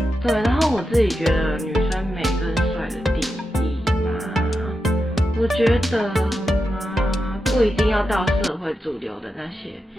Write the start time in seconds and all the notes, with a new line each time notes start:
Already playing: C2 D#3 G3 C4 C5
0.28 D#5, cabasa
0.45 D#2 G3 C4 D#4 C5, kick, cross-stick
0.61 snare, closed hi-hat
0.78 high woodblock
0.94 C2, cabasa
1.10 snare
1.26 F1 F3 A3 C4 A4 C5, kick, closed hi-hat
1.59 cabasa
1.75 F1 F3 A3 C4 A4, high woodblock
1.92 closed hi-hat
2.24 G1 F3 A3 C4 A4, snare, cabasa
2.57 F1 F3 A3 C4 A4 C5, kick, closed hi-hat
2.90 cabasa
3.05 F1 F3 A3 C4 A4 C5, kick, cross-stick
3.22 snare, closed hi-hat
3.39 high woodblock
3.54 C2 F3 A3 C4 A4, cabasa
3.87 D2 F3 A3 D4 A4, kick, closed hi-hat
4.20 cabasa
4.36 D2 F3 A3 D4 A4, high woodblock
4.53 closed hi-hat
4.85 D2 F3 A3 D4 A4 C5, cabasa
5.17 D2 F3 A3 D4 A4, kick, closed hi-hat
5.50 D5, cabasa
5.66 F2 F3 A3 D4 A4, kick, cross-stick
5.83 snare, closed hi-hat
6.00 high woodblock
6.15 D2 A4, cabasa
6.32 snare
6.48 G1 G3 A#3 D4 A#4 D5, kick, closed hi-hat
6.81 cabasa
6.96 F1 G3 A#3 D4 A#4 C5, high woodblock
7.14 closed hi-hat
7.45 G1 G3 A#3 D4 A#4 C5, snare, cabasa
7.78 G1 G3 A#3 D4 A#4 D5, kick, closed hi-hat
8.12 cabasa
8.27 G1 G3 A#3 D4 A#4 D5, kick, cross-stick
8.44 snare, closed hi-hat